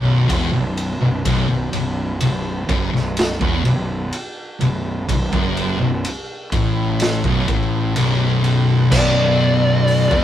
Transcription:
Already playing: B0 B1
0.29 E1 E2, kick, ride
0.53 B0 B1
0.77 ride
1.01 B0 B1
1.25 B0 B1, kick, ride
1.49 B0 B1
1.73 B0 B1, ride
2.21 B0 B1, ride
2.69 F#1 F#2, kick, ride
2.93 B0 B1, snare
3.17 snare, ride
3.41 E1 E2, kick
3.65 B0 B1, ride
4.13 ride
4.61 B0 B1, ride
5.08 B0 B1, kick, ride
5.33 F#1 F#2, kick
5.57 ride
5.80 B0 B1
6.05 ride
6.52 A1 A2, kick, ride
7.00 snare, ride
7.24 B0 B1, kick
7.48 A1 A2, kick, ride
7.96 B0 B1, ride
8.44 ride
8.91 B0 B1 D5, kick, crash
9.87 open hi-hat
10.11 E1 E2, kick

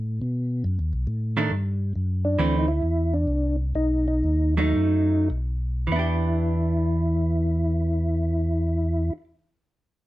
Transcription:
Already playing: A2
0.22 B2
0.64 F#2
0.79 D#2
0.93 B1
1.07 A2
1.37 D#3 A3 D4
1.51 G2
1.96 F#2
2.25 D4
2.38 D2 E3 A3 C4
2.59 D#4
2.68 E4
2.82 E2
3.14 D4
3.27 C2
3.75 B1 D#4
4.08 D#4
4.24 D#2
4.57 F#3 A3 D#4
4.76 F#2
5.30 B1
5.87 E2 E3
5.92 B3 D4 E4
5.99 G4

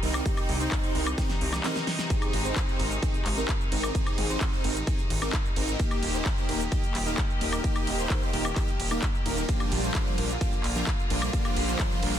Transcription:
Already playing: C3 D#3 G3 D#4
0.03 C2 C4 D#4 A#4, open hi-hat
0.14 closed hi-hat, high woodblock, shaker
0.25 C4 G4, kick, closed hi-hat, shaker
0.37 closed hi-hat, high woodblock, shaker
0.49 C2, open hi-hat
0.60 C4 D#4 C5, closed hi-hat, shaker
0.72 kick, clap, closed hi-hat, shaker
0.84 closed hi-hat, shaker
0.95 C2 C4 D#4 A#4, open hi-hat
1.07 closed hi-hat, high woodblock, shaker
1.18 C4 D#4 G4, kick, snare, closed hi-hat, shaker
1.30 snare, closed hi-hat, shaker
1.41 C2, open hi-hat
1.53 snare, closed hi-hat, high woodblock, shaker
1.64 C4 D#4 A#4, snare, clap, closed hi-hat, shaker
1.76 snare, closed hi-hat, shaker
1.87 snare, open hi-hat
1.99 snare, closed hi-hat, shaker
2.10 G#3 C4 D#4 G#4, kick, closed hi-hat, ride, shaker
2.22 closed hi-hat, high woodblock, shaker
2.33 G#1, open hi-hat, ride
2.45 C4 D#4 C5, closed hi-hat, shaker
2.56 kick, clap, closed hi-hat, ride, shaker
2.69 shaker
2.79 G#1 C4 D#4 A#4, open hi-hat, ride
2.91 closed hi-hat, shaker
3.02 C4 D#4 G#4, kick, closed hi-hat, ride, shaker
3.14 closed hi-hat, shaker
3.25 G#1, clap, open hi-hat, ride
3.37 C4 D#4 A#4, closed hi-hat, shaker
3.48 kick, clap, closed hi-hat, ride, shaker
3.61 shaker
3.72 G#1 C4 D#4 A#4, open hi-hat, ride
3.83 closed hi-hat, high woodblock, shaker
3.95 C4 D#4 G#4, kick, closed hi-hat, ride, shaker
4.06 closed hi-hat, high woodblock, shaker
4.18 G#1, open hi-hat, ride
4.30 C4 D#4 C5, closed hi-hat, shaker
4.41 kick, clap, closed hi-hat, ride, shaker
4.53 shaker
4.64 G#1 C4 D#4 A#4, open hi-hat, ride
4.76 closed hi-hat, shaker
4.87 C4 D#4 G#4, kick, closed hi-hat, ride, shaker
4.99 closed hi-hat, shaker
5.10 G#1, open hi-hat, ride
5.22 C4 D#4 A#4, closed hi-hat, high woodblock, shaker
5.33 kick, clap, closed hi-hat, ride, shaker
5.46 shaker
5.56 G#1 C4 D#4 A#4, open hi-hat, ride
5.68 closed hi-hat, shaker
5.79 D#3 A#3 D#4 G4, kick, closed hi-hat, ride, shaker
5.91 closed hi-hat, high woodblock, shaker
6.03 D#1, open hi-hat, ride
6.14 A#3 D#4 C5, closed hi-hat, shaker
6.25 kick, clap, closed hi-hat, ride, shaker
6.38 shaker
6.49 D#1 A#3 D#4 A#4, open hi-hat, ride
6.60 closed hi-hat, shaker
6.72 A#3 D#4 G4, kick, closed hi-hat, ride, shaker
6.83 closed hi-hat, shaker
6.95 D#1, clap, open hi-hat, ride
7.06 A#3 D#4 A#4, closed hi-hat, shaker
7.18 kick, clap, closed hi-hat, ride, shaker
7.30 shaker
7.41 D#1 A#3 D#4 A#4, open hi-hat, ride
7.53 closed hi-hat, high woodblock, shaker
7.64 A#3 D#4 G4, kick, closed hi-hat, ride, shaker
7.76 closed hi-hat, high woodblock, shaker
7.87 D#1, open hi-hat, ride
7.99 A#3 D#4 C5, closed hi-hat, shaker
8.10 kick, clap, closed hi-hat, ride, shaker
8.23 shaker
8.33 D#1 A#3 D#4 A#4, open hi-hat, ride
8.45 high woodblock, shaker
8.56 A#3 D#4 G4, kick, clap, closed hi-hat, ride, shaker
8.68 closed hi-hat, shaker
8.79 D#1, open hi-hat, ride
8.91 A#3 D#4 A#4, closed hi-hat, high woodblock, shaker
9.02 kick, clap, closed hi-hat, ride, shaker
9.15 shaker
9.26 D#1 A#3 D#4 A#4, open hi-hat, ride
9.37 closed hi-hat, shaker
9.49 D3 F3 G3 A#3 D4 F4 G4, kick, closed hi-hat, ride, shaker
9.60 closed hi-hat, high woodblock, shaker
9.72 A#1, open hi-hat, ride
9.83 F3 G3 A#3 D4 C5, closed hi-hat, shaker
9.95 kick, clap, closed hi-hat, ride, shaker
10.07 shaker
10.18 A#1 F3 G3 A#3 D4 A#4, open hi-hat, ride
10.30 closed hi-hat, shaker
10.41 F3 G3 A#3 D4 G4, kick, closed hi-hat, ride, shaker
10.53 closed hi-hat, shaker
10.64 A#1, clap, open hi-hat, ride
10.76 F3 G3 A#3 D4 A#4, closed hi-hat, shaker
10.87 kick, clap, closed hi-hat, ride, shaker
10.99 shaker
11.10 A#1 F3 G3 A#3 D4 A#4, open hi-hat, ride
11.22 closed hi-hat, high woodblock, shaker
11.33 F3 G3 A#3 D4 G4, kick, closed hi-hat, ride, shaker
11.45 closed hi-hat, high woodblock, shaker
11.56 A#1, open hi-hat, ride
11.68 F3 G3 A#3 D4 C5, closed hi-hat, shaker
11.79 kick, clap, closed hi-hat, ride, shaker
11.92 shaker
12.03 A#1 F3 G3 A#3 D4 A#4, open hi-hat, ride
12.14 closed hi-hat, shaker

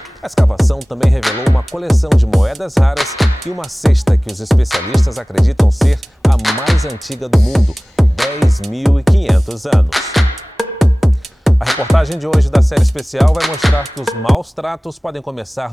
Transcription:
0.38 kick, closed hi-hat
0.60 kick, closed hi-hat
0.81 closed hi-hat
1.03 kick, closed hi-hat
1.25 clap, closed hi-hat
1.46 kick, closed hi-hat
1.68 closed hi-hat
1.90 kick, closed hi-hat
2.12 kick, closed hi-hat
2.33 kick, open hi-hat
2.55 closed hi-hat
2.77 kick, closed hi-hat
2.99 clap, closed hi-hat
3.20 kick, clap, closed hi-hat
3.42 closed hi-hat
3.64 closed hi-hat
3.86 kick, closed hi-hat
4.07 kick, closed hi-hat
4.29 closed hi-hat
4.51 kick, closed hi-hat
4.73 clap, closed hi-hat
4.94 kick, closed hi-hat
5.16 closed hi-hat
5.38 kick, closed hi-hat
5.59 kick, closed hi-hat
5.81 kick, closed hi-hat, open hi-hat
5.93 closed hi-hat
6.03 closed hi-hat
6.25 kick, closed hi-hat
6.32 closed hi-hat
6.39 closed hi-hat
6.46 clap, closed hi-hat
6.58 closed hi-hat
6.68 kick, clap, closed hi-hat
6.90 closed hi-hat
7.01 closed hi-hat
7.12 closed hi-hat
7.33 kick, closed hi-hat, crash
7.55 kick, closed hi-hat
7.77 closed hi-hat
7.99 kick, closed hi-hat
8.20 clap, closed hi-hat
8.42 kick, closed hi-hat
8.64 closed hi-hat
8.86 kick, closed hi-hat
9.07 kick, closed hi-hat
9.29 kick, open hi-hat
9.51 closed hi-hat
9.73 kick, closed hi-hat
9.94 clap, closed hi-hat
10.16 kick, clap, closed hi-hat
10.38 closed hi-hat
10.60 cross-stick, closed hi-hat
10.81 kick, closed hi-hat
11.03 kick, closed hi-hat
11.25 closed hi-hat
11.46 kick, closed hi-hat
11.68 clap, closed hi-hat
11.90 kick, closed hi-hat
12.12 closed hi-hat
12.33 kick, closed hi-hat
12.55 kick, closed hi-hat
12.77 kick, closed hi-hat, open hi-hat
12.89 closed hi-hat
12.99 closed hi-hat
13.20 kick, closed hi-hat
13.28 closed hi-hat
13.35 closed hi-hat
13.42 clap, closed hi-hat
13.54 closed hi-hat
13.64 kick, clap, closed hi-hat
13.86 closed hi-hat
13.97 closed hi-hat
14.07 cross-stick, closed hi-hat
14.29 kick, closed hi-hat

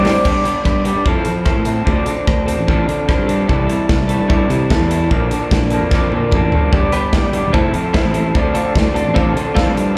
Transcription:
Already playing: C5 D5 G5 D6
0.02 G2 D3 G3 C4 D4 G4 C5, snare, open hi-hat
0.07 D5
0.24 G2 D3 G3 B3 D4 G4, kick, crash
0.44 G3 B3 D4 G4, closed hi-hat
0.65 G2, kick, cross-stick
0.84 G3 B3 D4 G4, closed hi-hat
0.96 G2
1.05 F2 F3 C4 E4 A4, kick
1.24 F3 C4 E4 A4, closed hi-hat
1.45 F3 C4 E4 A4, kick, cross-stick
1.56 A2
1.65 C4 E4 A4, closed hi-hat
1.85 D2 D3 F3 C4 D4 A4, kick
2.05 C4 D4 A4, closed hi-hat
2.27 D2, kick, cross-stick
2.46 C4 D4 A4, closed hi-hat
2.59 A1
2.67 D3 F3 C4 D4 A4, kick
2.86 D3 C4 D4 A4, closed hi-hat
3.07 F3 C4 D4 A4, kick, cross-stick
3.18 G2
3.27 C4 D4 A4, closed hi-hat
3.46 C2 C3 E3 G3 E4 A4, kick
3.67 G3 E4 A4, closed hi-hat
3.89 C2, kick, snare
4.08 G3 E4 A4, closed hi-hat
4.20 G2
4.28 C3 E3 G3 E4 A4, kick
4.48 C3 G3 E4 A4, closed hi-hat
4.69 E3 G3 E4 A4, kick, snare
4.79 E2
4.90 G3 E4 A4, closed hi-hat
5.10 A#1 A#2 D3 F3 A#3 D4 A4, kick
5.31 F3 A#3 D4 A4, closed hi-hat
5.51 A#1, kick, snare
5.70 F3 A#3 D4 A4, closed hi-hat
5.81 F2
5.91 A#2 D3 F3 A#3 D4, kick, snare
5.95 A4
6.11 A#2 A#3 D4 A4, high tom
6.16 F3
6.32 A1 F3 A#3 D4, kick, mid tom
6.36 A4
6.52 G1 F3 A#3 D4 A4, floor tom
6.71 G1 G2 D3 G3 B3 D4 G4 B4 D5 G5 D6, muted clean electric guitar stroke, kick
6.92 G3 B3 D4 G4 B4, closed hi-hat
7.13 G1, muted clean electric guitar stroke, kick, snare
7.33 G3 B3 D4 G4, muted clean electric guitar stroke, closed hi-hat
7.45 E1
7.52 F1 F3 A3 C4 E4 A4 E5 A5 C6, kick
7.73 F2 C4 E4 A4, muted clean electric guitar stroke, closed hi-hat
7.93 F3 A3 C4 E4 A4, kick, snare
8.04 A1
8.13 C4 E4 A4, muted clean electric guitar stroke, closed hi-hat
8.34 D2 D3 F3 C4 D4 A4 D5, muted clean electric guitar stroke, kick
8.53 A3 C4 D4 F4 A4, closed hi-hat
8.75 D2, muted clean electric guitar stroke, kick, snare
8.94 C4 D4 A4, muted clean electric guitar stroke, closed hi-hat
9.05 A1
9.14 D3 F3 A3 C4 D4 F4 A4, kick
9.34 D3 C4 D4 A4, muted clean electric guitar stroke, closed hi-hat
9.54 F3 A3 C4 D4 F4 A4, kick, snare
9.65 G2
9.75 C4 D4 A4, muted clean electric guitar stroke, closed hi-hat
9.95 muted clean electric guitar stroke

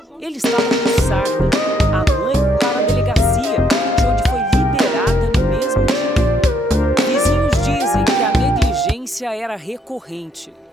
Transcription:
0.44 A#4, snare
0.58 snare
0.71 snare
0.86 snare
0.98 F1 D#4 G4 G#4 A#4 C5, kick, closed hi-hat
1.25 D#4 G4 G#4 A#4, closed hi-hat
1.40 F1
1.52 D#5, snare, clap, closed hi-hat
1.80 G#1, kick, closed hi-hat
2.07 C5, kick, closed hi-hat
2.28 C#5
2.34 C2 D#4 G4 G#4 A#4 D5, closed hi-hat
2.62 snare, clap, closed hi-hat
2.77 D#5
2.89 G1, closed hi-hat
3.16 F1 D#4 G4 G#4 A#4 F5, kick, closed hi-hat
3.43 D#4 G4 G#4 C5 D#5, closed hi-hat
3.58 F1
3.70 F5, snare, clap, closed hi-hat
3.98 G#1, kick, closed hi-hat
4.25 G5, kick, closed hi-hat
4.52 C2 D#4 G4 G#4 A#4, kick, closed hi-hat
4.80 A#4, snare, clap, closed hi-hat
5.07 F1, closed hi-hat
5.34 G1 D4 F4 G4 A#4 C5, kick, closed hi-hat
5.61 D4 F4 G4 C5, closed hi-hat
5.76 G1
5.89 D5, snare, clap, closed hi-hat
6.16 A#1, kick, closed hi-hat
6.44 A#4, kick, closed hi-hat
6.70 D2 D4 F4 G4 A#4 C5, closed hi-hat
6.98 snare, clap, closed hi-hat
7.14 D5
7.25 F1, closed hi-hat
7.52 G1 D4 F4 G4 A#4 F5, kick, closed hi-hat
7.79 D4 F4 G4 A#4 G#5, closed hi-hat
7.94 G1
8.07 G5, snare, clap, closed hi-hat
8.35 A#1, kick, closed hi-hat
8.56 E5
8.62 F5, kick, closed hi-hat
8.88 D2 D4 F4 G4 C5, kick, closed hi-hat

